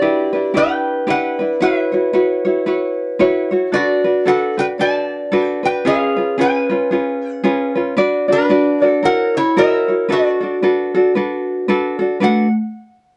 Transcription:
Already playing: resonator guitar played with a steel bar F#4 D5, vibraphone G4
0.02 ukulele D4 E4 G4 B4
0.33 ukulele D4 E4 B4
0.54 ukulele D4 E4 G4 B4, vibraphone B4, resonator guitar played with a steel bar B4 G5
1.07 ukulele D4 E4 G4 B4, vibraphone B4, resonator guitar played with a steel bar B4 F#5
1.39 ukulele D4 E4 B4
1.60 ukulele E4 F#4 B4 C#5, vibraphone B4, resonator guitar played with a steel bar B4 E5
1.92 ukulele E4 F#4 C#5
2.13 ukulele E4 F#4 B4 C#5
2.45 ukulele E4 F#4 C#5
2.66 ukulele E4 F#4 B4 C#5
3.19 ukulele E4 F#4 B4 C#5
3.51 ukulele E4 F#4 C#5
3.72 ukulele D4 F#4 A4 B4, vibraphone F#4, resonator guitar played with a steel bar F#4 D5
4.04 ukulele D4 F#4 B4
4.25 ukulele D4 F#4 A4 B4, vibraphone A4, resonator guitar played with a steel bar A4 F#5
4.57 ukulele D4 F#4 B4, vibraphone B4, resonator guitar played with a steel bar B4 G5
4.78 ukulele D4 F#4 A4 B4, vibraphone D5, resonator guitar played with a steel bar D5 A5
5.32 ukulele D4 F#4 A4 B4
5.44 resonator guitar played with a steel bar G5
5.63 ukulele D4 F#4 B4, vibraphone B4, resonator guitar played with a steel bar B4 G5
5.85 ukulele C#4 F4 G#4 B4, vibraphone G#4, resonator guitar played with a steel bar G#4 F5
6.16 ukulele C#4 F4 B4
6.38 ukulele C#4 F4 G#4 B4, vibraphone B4, resonator guitar played with a steel bar B4 G#5
6.70 ukulele C#4 F4 B4
6.91 ukulele C#4 F4 G#4 B4
7.31 resonator guitar played with a steel bar F#5
7.44 ukulele C#4 F4 G#4 B4
7.75 ukulele C#4 F4 B4
7.97 ukulele D4 F#4 B4 D5
8.28 vibraphone D4, ukulele D4 F#4 D5
8.32 resonator guitar played with a steel bar D4 B4
8.50 ukulele D4 F#4 B4 D5
8.82 ukulele D4 F#4 D5
8.87 resonator guitar played with a steel bar A4
9.03 ukulele E4 F#4 A#4 C#5, vibraphone A#4, resonator guitar played with a steel bar A#4 F#5
9.35 vibraphone E4, resonator guitar played with a steel bar E4 C#5
9.57 ukulele E4 F#4 A#4 C#5, vibraphone A#4, resonator guitar played with a steel bar A#4 E5
9.88 ukulele E4 F#4 C#5
10.09 ukulele D4 F#4 A4 B4, vibraphone F#4, resonator guitar played with a steel bar D5
10.13 resonator guitar played with a steel bar F#4
10.41 ukulele D4 F#4 A4
10.63 ukulele D4 F#4 A4 B4
10.95 ukulele D4 F#4 A4
11.15 ukulele D4 F#4 A4 B4
11.68 ukulele D4 F#4 A4 B4
11.99 ukulele D4 F#4 A4
12.20 vibraphone A3, ukulele D4 F#4 A4 B4, resonator guitar played with a steel bar F#5

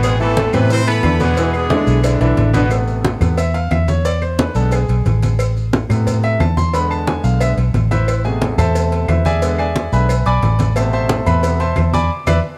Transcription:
Already playing: fingered electric bass A1, grand piano B2 B3 B4
0.03 horn section G#3 B3 C4 G#4, cowbell, high conga, claves, maracas
0.20 grand piano E3 E4 A4, trombone section E3, horn section A3 C4 E4 A4, high conga, maracas
0.36 cowbell, high conga, maracas
0.53 fingered electric bass A2, grand piano C3 C4 B4, trombone section E3, horn section B3 B4, cowbell, high conga, low conga, claves, maracas
0.70 horn section C4 E4 C5, cowbell, high conga, maracas
0.87 grand piano E3 E4 A4, horn section B3 E4 B4, cowbell, high conga, maracas
1.03 fingered electric bass E2, trombone section D3, cowbell, high conga, claves, maracas
1.20 grand piano B2 B3 B4, horn section G#3 B3 D4 G#4, high conga, maracas
1.37 grand piano B2 B3 B4, trombone section E3, cowbell, high conga, maracas
1.53 horn section G#3 B3 D4 G#4, high conga, claves, maracas
1.70 grand piano D3 D4 E4, trombone section G#3, cowbell, high conga, maracas
1.87 fingered electric bass B1, high conga, maracas
2.04 grand piano D3 D4 E4, cowbell, claves, maracas
2.21 fingered electric bass B1, grand piano D3 D4 E4, trombone section E3, cowbell, high conga, maracas
2.37 fingered electric bass A1, cowbell, high conga, maracas
2.53 grand piano B2 B3 B4, trombone section D3, cowbell, high conga, maracas
2.70 grand piano C3 A3 B3, cowbell, high conga, claves, maracas
2.88 high conga, maracas
3.04 cowbell, high conga, maracas
3.20 fingered electric bass E2, grand piano C3 A3 B3, cowbell, high conga, low conga, claves, maracas
3.38 grand piano E5, cowbell, high conga, maracas
3.54 grand piano F5, cowbell, high conga, maracas
3.71 fingered electric bass E2, grand piano E5, cowbell, high conga, claves, maracas
3.88 grand piano C#5, high conga, maracas
4.05 grand piano D5, cowbell, high conga, maracas
4.22 grand piano C5, high conga, claves, maracas
4.39 grand piano B4, cowbell, high conga, maracas
4.55 fingered electric bass B1, grand piano D3 G#3 B3 A4, high conga, maracas
4.72 grand piano G#4, cowbell, high conga, claves, maracas
4.88 fingered electric bass B1, cowbell, high conga, maracas
5.06 fingered electric bass A1, cowbell, high conga, maracas
5.23 cowbell, high conga, maracas
5.39 cowbell, high conga, claves, maracas
5.57 high conga, maracas
5.73 cowbell, high conga, maracas
5.89 fingered electric bass A2, grand piano C3 A3 B3, cowbell, high conga, low conga, claves, maracas
6.07 cowbell, high conga, low conga, maracas
6.23 grand piano E5, cowbell, high conga, maracas
6.40 fingered electric bass E2, grand piano A5, cowbell, high conga, claves, maracas
6.57 grand piano C6, high conga, maracas
6.73 grand piano D3 G#3 B3 B5, cowbell, high conga, maracas
6.91 grand piano A5, high conga, claves, maracas
7.07 grand piano G#5, cowbell, high conga, maracas
7.24 fingered electric bass B1, grand piano F5, high conga, maracas
7.40 grand piano D3 G#3 B3 E5, cowbell, high conga, claves, maracas
7.57 fingered electric bass B1, cowbell, high conga, maracas
7.74 fingered electric bass A1, cowbell, high conga, maracas
7.91 grand piano E4 B4 C5 E5, cowbell, high conga, maracas
8.08 cowbell, high conga, claves, maracas
8.24 grand piano B2 C3 A3 G#4 G#5, high conga, maracas
8.41 cowbell, high conga, maracas
8.58 fingered electric bass E2, grand piano A4 C5 E5 A5, cowbell, high conga, low conga, claves, maracas
8.75 cowbell, high conga, maracas
8.92 cowbell, high conga, maracas
9.08 fingered electric bass E2, grand piano E4 B4 C5 E5, cowbell, high conga, claves, maracas
9.25 grand piano G#4 D5 E5 G#5, high conga, maracas
9.42 grand piano D3 G#3 B3, cowbell, high conga, maracas
9.58 grand piano G#4 D5 E5 G#5, high conga, claves, maracas
9.76 cowbell, high conga, maracas
9.93 fingered electric bass B1, grand piano D3 G#3 B3 B4 E5 G#5 B5, high conga, maracas
10.09 cowbell, high conga, claves, maracas
10.26 fingered electric bass B1, grand piano D5 G#5 B5 D6, cowbell, high conga, maracas
10.43 fingered electric bass A1, cowbell, high conga, maracas
10.59 cowbell, high conga, maracas
10.76 grand piano B2 C3 A3 A4 C5 E5 A5, cowbell, high conga, claves, maracas
10.93 grand piano C5 E5 A5 C6, high conga, maracas
11.09 cowbell, high conga, maracas
11.26 fingered electric bass E2, grand piano B4 E5 B5, cowbell, high conga, low conga, claves, maracas
11.43 grand piano C3 A3 B3, cowbell, high conga, maracas
11.60 grand piano C5 E5 A5 C6, cowbell, high conga, maracas
11.76 fingered electric bass E2, cowbell, high conga, claves, maracas
11.93 grand piano D5 G#5 B5 D6, high conga, maracas
12.27 fingered electric bass E2, grand piano B4 D5 E5, cowbell, high conga, claves, maracas

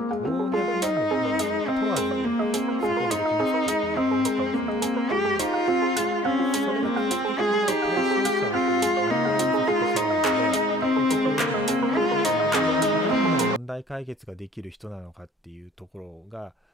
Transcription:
0.11 felt piano G#3, synth arpeggio sound F5
0.25 felt piano C4, synth arpeggio sound F4
0.39 synth arpeggio sound G#4
0.53 felt piano G#3, cello F4, synth arpeggio sound G#4
0.68 synth arpeggio sound A#4
0.82 cello D#4, felt piano D#4, synth arpeggio sound C5, closed hi-hat
0.97 synth arpeggio sound D#5
1.11 felt piano C4, synth arpeggio sound G#4
1.25 synth arpeggio sound A#4
1.39 felt piano G#3, synth arpeggio sound D#5, closed hi-hat
1.67 cello C4, felt piano C4, synth arpeggio sound D#5
1.83 synth arpeggio sound G#4
1.96 felt piano G#3, synth arpeggio sound A#4, closed hi-hat
2.11 synth arpeggio sound C5
2.25 cello A#3, felt piano A#3
2.39 felt piano G#3, synth arpeggio sound D#5
2.54 felt piano C4, synth arpeggio sound G#4, closed hi-hat
2.68 synth arpeggio sound A#4
2.82 felt piano G#3, cello F4, synth arpeggio sound G#4
2.97 synth arpeggio sound A#4
3.10 cello D#4, felt piano D#4, synth arpeggio sound C5, closed hi-hat
3.25 synth arpeggio sound D#5
3.40 felt piano C4, synth arpeggio sound G#4
3.54 synth arpeggio sound A#4
3.68 felt piano G#3, synth arpeggio sound D#5, closed hi-hat
3.96 cello C4, felt piano C4, synth arpeggio sound D#5
4.11 synth arpeggio sound G#4
4.25 felt piano G#3, synth arpeggio sound A#4, closed hi-hat
4.39 synth arpeggio sound C5
4.54 cello A#3, felt piano A#3
4.68 felt piano G#3, synth arpeggio sound D#5
4.82 felt piano C4, synth arpeggio sound G#4, closed hi-hat
4.97 synth arpeggio sound A#4
5.11 felt piano G#3, synth arpeggio sound F4, cello G4
5.25 synth arpeggio sound G#4
5.39 felt piano D#4, cello F4, synth arpeggio sound C5, closed hi-hat
5.54 synth arpeggio sound F5
5.68 felt piano C4, synth arpeggio sound F4
5.82 synth arpeggio sound G#4
5.96 felt piano G#3, synth arpeggio sound F5, closed hi-hat
6.25 felt piano C4, cello C#4, synth arpeggio sound F5
6.39 synth arpeggio sound F4
6.54 felt piano G#3, synth arpeggio sound G#4, closed hi-hat
6.68 synth arpeggio sound C5
6.75 cello C#4
6.82 felt piano A#3, cello C4
6.96 felt piano G#3, synth arpeggio sound F5
7.11 felt piano C4, synth arpeggio sound F4, closed hi-hat
7.25 synth arpeggio sound G#4
7.39 felt piano G#3, synth arpeggio sound F4, cello G#4
7.54 synth arpeggio sound G#4
7.68 felt piano D#4, cello G4, synth arpeggio sound C5, closed hi-hat
7.82 synth arpeggio sound F5
7.96 felt piano C4, synth arpeggio sound F4
8.11 synth arpeggio sound G#4
8.25 felt piano G#3, synth arpeggio sound F5, closed hi-hat
8.54 felt piano C4, cello F4, synth arpeggio sound F5
8.68 synth arpeggio sound F4
8.82 felt piano G#3, synth arpeggio sound G#4, closed hi-hat
8.97 synth arpeggio sound C5
9.10 felt piano A#3, cello D#4
9.25 felt piano G#3, synth arpeggio sound F5
9.39 felt piano C4, synth arpeggio sound F4, closed hi-hat
9.54 synth arpeggio sound G#4
9.67 felt piano G#3, cello F4, synth arpeggio sound G#4, riser
9.82 synth arpeggio sound A#4
9.96 felt piano D#4, cello D#4, synth arpeggio sound C5, closed hi-hat
10.10 synth arpeggio sound D#5
10.24 felt piano C4, synth arpeggio sound G#4, clap
10.39 synth arpeggio sound A#4
10.53 felt piano G#3, synth arpeggio sound D#5, closed hi-hat
10.82 cello C4, felt piano C4, synth arpeggio sound D#5
10.96 synth arpeggio sound G#4
11.11 felt piano G#3, synth arpeggio sound A#4, closed hi-hat
11.25 synth arpeggio sound C5
11.39 felt piano A#3, cello A#3, clap
11.54 felt piano G#3, synth arpeggio sound D#5
11.68 felt piano C4, synth arpeggio sound G#4, closed hi-hat
11.82 synth arpeggio sound A#4
11.96 felt piano G#3, cello F4, synth arpeggio sound G#4
12.11 synth arpeggio sound A#4
12.25 cello D#4, felt piano D#4, synth arpeggio sound C5, closed hi-hat
12.40 synth arpeggio sound D#5
12.53 felt piano C4, synth arpeggio sound G#4, clap
12.68 synth arpeggio sound A#4
12.82 felt piano G#3, synth arpeggio sound D#5, closed hi-hat
13.11 cello C4, felt piano C4, synth arpeggio sound D#5
13.25 synth arpeggio sound G#4
13.39 felt piano G#3, synth arpeggio sound A#4, closed hi-hat

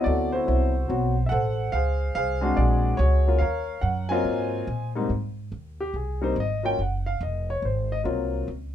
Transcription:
Already playing: grand piano F#3 B3 C4 E4
0.04 upright bass D2, grand piano F#4 A4 D5
0.32 grand piano E4 F#4 C5
0.46 upright bass C2, grand piano F#3 B3 C4 E4
0.88 upright bass B1, grand piano F#3 B3 C4 F#4
1.26 grand piano E5 F#5
1.31 upright bass A1, grand piano A4 C5
1.72 upright bass C#2, grand piano G#4 C5 F5
2.15 upright bass C2, grand piano G#4 C5 F5
2.41 grand piano G#3 C4 D4 F#4
2.57 upright bass A#1, grand piano F#4 G#4 D5
2.97 upright bass C#2, grand piano F#4 G#4 C#5
3.27 grand piano F#3 A#3 C#4 F4
3.38 upright bass D#2, grand piano A#4 C#5 F5
3.81 upright bass F#2, grand piano F#5
4.09 grand piano F#3 A#3 C4 F4 C5 D#5 G#5
4.25 upright bass G#2
4.67 upright bass A#2
4.96 grand piano G#2 G3 A#3 C4 D#4
5.10 upright bass G#2
5.52 upright bass D#2
5.80 grand piano G4
5.94 upright bass C2, grand piano G#4
6.21 grand piano G3 A#3 C4 D#4 C5
6.36 upright bass G#1
6.40 grand piano D#5
6.63 grand piano F#3 A#3 C#4 F4 G5
6.79 upright bass F#1, grand piano F#5
7.06 grand piano F5
7.21 upright bass F1, grand piano D#5
7.50 grand piano C#5
7.62 upright bass G#1, grand piano C5
7.92 grand piano D#5
8.04 upright bass C2, grand piano F#3 A#3 C4 F4
8.48 upright bass C#2

